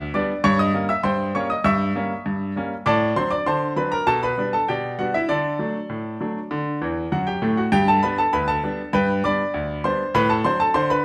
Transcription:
Already playing: E5
0.14 G3 B3 D4 D5 D6
0.44 G2 C#5 C#6
0.59 D#5 D#6
0.73 G3 A#3 C#4
0.89 E5 E6
1.03 G2 C5 G5 C6
1.35 G3 A#3 C#4 C#5 C#6
1.50 D#5 D#6
1.64 G2 E5 C#6 E6
1.96 G3 A#3 C#4
2.26 G2
2.56 G3 A#3 C#4
2.86 A2 D5 A5 D6
3.16 F#3 C4 D4 C5 C6
3.31 D5 D6
3.46 D3 C5 A5 C6
3.76 F#3 C4 D4 B4 B5
3.92 A#4 A#5
4.07 B2 A4 A5
4.23 B4 B5
4.38 G3 B3 D4
4.53 A4 A5
4.68 B2 G4 D5 G5
4.99 G3 B3 D4 F#4 F#5
5.14 E4 E5
5.29 D3 D4 A4 D5
5.59 F#3 A3 D4
5.89 A2
6.21 F#3 A3 D4
6.51 D3
6.82 E2 E3
7.12 F#2 F#3 F#4 F#5
7.27 G4 G5
7.42 A2 A3
7.57 F#4 F#5
7.72 G2 G4 G5
7.88 A4 A5
8.03 G3 B3 D4 B4 B5
8.18 A4 A5
8.33 D2 B4 B5
8.48 A4 A5
8.63 G3 B3 D4
8.93 G2 B4 G5 B5
9.24 G3 B3 D4 D5 B5 D6
9.54 D2
9.84 G3 B3 D4 C5 C6
10.15 A2 B4 B5
10.30 A4 A5
10.44 F#3 C4 D4 C5 C6
10.60 A4 A5
10.74 D3 C5 C6
10.90 B4 B5

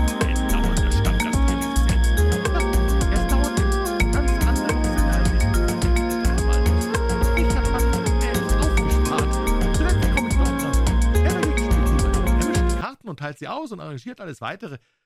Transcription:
Already playing: G#3 C4 D#4 G4 A#4 C5 G#6
0.08 C4, open hi-hat, shaker
0.21 kick, cross-stick, open hi-hat, low conga, shaker
0.36 open hi-hat
0.49 D#1 A#3, shaker
0.64 low conga, shaker
0.77 G#4, kick, open hi-hat, shaker
0.92 G#2, open hi-hat
1.05 G#1, low conga, shaker
1.20 A#3, open hi-hat, shaker
1.33 A#1 A#3 C#4, kick, open hi-hat, shaker
1.48 C#4, open hi-hat, low conga
1.56 G#3 F4
1.62 shaker
1.76 A#1, open hi-hat, shaker
1.89 A#3, kick, open hi-hat, low conga, shaker
1.94 C5
1.99 C#5
2.04 open hi-hat
2.17 D#2 G#4, shaker
2.32 open hi-hat, low conga, shaker
2.45 G4, kick, cross-stick, open hi-hat, shaker
2.60 A#3, open hi-hat
2.73 A#1, low conga, shaker
2.88 A#1 C#4, shaker
3.01 F1 F4, kick, open hi-hat, shaker
3.16 open hi-hat, low conga
3.29 A#1 A#3, shaker
3.44 open hi-hat, shaker
3.57 G#3 G4 G#4, kick, open hi-hat, low conga, shaker
3.72 open hi-hat
3.86 F4 G4, shaker
4.00 G#1 A#3, open hi-hat, low conga, shaker
4.13 kick, open hi-hat, shaker
4.19 D#5
4.28 C4, open hi-hat
4.41 C2 D#4, low conga, shaker
4.56 open hi-hat, shaker
4.69 A#3, kick, cross-stick, open hi-hat, shaker
4.84 open hi-hat, low conga
4.97 G#1 F3, shaker
5.13 shaker
5.25 kick, open hi-hat, low conga, shaker
5.40 G#2 A#3, open hi-hat
5.53 G#1 F4, shaker
5.68 A#3, open hi-hat, low conga, shaker
5.81 A#1 A#3 F4, kick, open hi-hat, low conga, shaker
5.97 A#3, open hi-hat
6.09 G#4, shaker
6.24 A#1 C#4 C#5, open hi-hat, low conga, shaker
6.38 G#4, kick, open hi-hat, shaker
6.53 open hi-hat
6.65 D#2 A#3, low conga, shaker
6.81 open hi-hat, shaker
6.94 G#4 A#4, kick, cross-stick, open hi-hat, shaker
7.09 open hi-hat, low conga
7.21 A#1, frame drum, shaker
7.37 A#1 A#3, shaker
7.50 F1, kick, open hi-hat, low conga, shaker
7.64 C#4, open hi-hat, frame drum
7.78 A#1, shaker
7.93 open hi-hat, low conga, shaker
8.06 G#3 A#3 G#4, kick, open hi-hat, shaker
8.11 D#4 G4
8.21 A#4, open hi-hat
8.34 G4 G#4, low conga, shaker
8.49 G#1, open hi-hat, shaker
8.62 kick, open hi-hat, shaker
8.77 A#3, open hi-hat, low conga
8.90 C2, shaker
9.05 C4, open hi-hat, shaker
9.18 kick, cross-stick, open hi-hat, low conga, shaker
9.33 open hi-hat
9.47 D#1 A#3, shaker
9.61 low conga, shaker
9.74 G#4, kick, open hi-hat, shaker
9.89 G#2, open hi-hat
10.02 G#1, frame drum, low conga, shaker
10.17 A#3, open hi-hat, shaker
10.30 A#1 A#3 C#4, kick, open hi-hat, shaker
10.42 C#4 F4, open hi-hat, low conga
10.60 shaker
10.64 G#3
10.73 A#1, open hi-hat, shaker
10.87 A#3, kick, open hi-hat, low conga, shaker
11.02 open hi-hat
11.06 C#5
11.14 D#2 G#4, shaker
11.30 open hi-hat, low conga, shaker
11.43 kick, cross-stick, open hi-hat, shaker
11.57 A#3, open hi-hat
11.70 A#1 G4, frame drum, low conga, shaker
11.85 A#1 C#4, shaker
11.99 F1, kick, open hi-hat, shaker
12.13 open hi-hat, frame drum, low conga
12.26 A#1 A#3 F4, shaker
12.42 open hi-hat, shaker
12.54 G#3 G#4, kick, open hi-hat, low conga, shaker
12.69 G4, open hi-hat

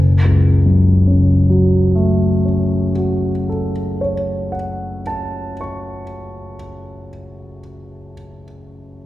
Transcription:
Already playing: F#1
0.25 C#2
0.66 F#2
1.07 C#3
1.50 F#3
1.95 A3
2.45 C#4
2.95 F#4
3.49 A4
4.01 C#5
4.52 F#5
5.07 A5
5.61 C#6

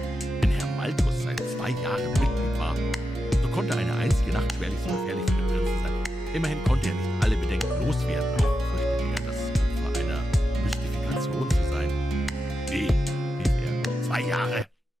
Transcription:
Already playing: C#2 C#3 G#3 C4 F4 C5
0.03 F4
0.21 C4, closed hi-hat
0.42 C#3 F4, kick
0.60 C#3 F4, closed hi-hat
0.99 B2 F4, kick, closed hi-hat
1.20 G#3
1.37 B2 A3 D4 B4, finger snap, closed hi-hat
1.59 F#4
1.77 D4
1.98 F#4
2.13 A#1 A#2 G#3 F4, kick, closed hi-hat
2.18 C#4 A#4
2.37 C#4
2.55 F4
2.76 G#3
2.94 C#4, finger snap, closed hi-hat
3.15 F4
3.32 A#2 C#4, kick, closed hi-hat
3.54 F4
3.72 A#2 F4, closed hi-hat
3.93 C#4
4.11 A#1 F4, kick, closed hi-hat
4.32 G#3
4.50 C#4, finger snap, closed hi-hat
4.71 F4
4.85 F#3 F4
4.90 G#4 A#4
5.10 G#4
5.28 F#1 F#3 G#4, kick, closed hi-hat
5.49 F4
5.66 G#4
5.88 A#3
6.05 F4, finger snap, closed hi-hat
6.26 G#4
6.44 F4, closed hi-hat
6.66 F#2 G#4, kick
6.83 F#3 G#4, closed hi-hat
7.04 F4
7.22 B1 G#4, kick, closed hi-hat
7.43 A#3
7.60 B2 B3 A4 C#5, finger snap, closed hi-hat
7.70 D5
7.82 F#4
8.00 D4
8.21 F#4
8.36 A#1 A#2 A#3 F4, kick, closed hi-hat
8.41 G#4 C#5
8.60 C#4
8.78 F4
8.99 G#3
9.17 C#4, finger snap, closed hi-hat
9.38 F4
9.55 A#1 C#4, kick, closed hi-hat
9.77 F4
9.95 A#2 F4, closed hi-hat
10.16 C#4
10.33 A#1 F4, kick, closed hi-hat
10.55 G#3
10.73 C#4, finger snap, closed hi-hat
10.94 F4
11.09 C#3 G#3
11.14 F4 C5
11.33 F4
11.50 C#2 C#3 F4, kick, closed hi-hat
11.72 C4
11.89 F4
12.11 G#3
12.28 C4, finger snap, closed hi-hat
12.50 F4
12.67 C4, closed hi-hat
12.89 C#3 F4, kick
13.07 C#3 F4, closed hi-hat
13.45 B2 F4, kick, closed hi-hat
13.67 G#3
13.83 B2 A3 D4 B4, finger snap, closed hi-hat
14.06 F#4
14.23 D4
14.44 F#4

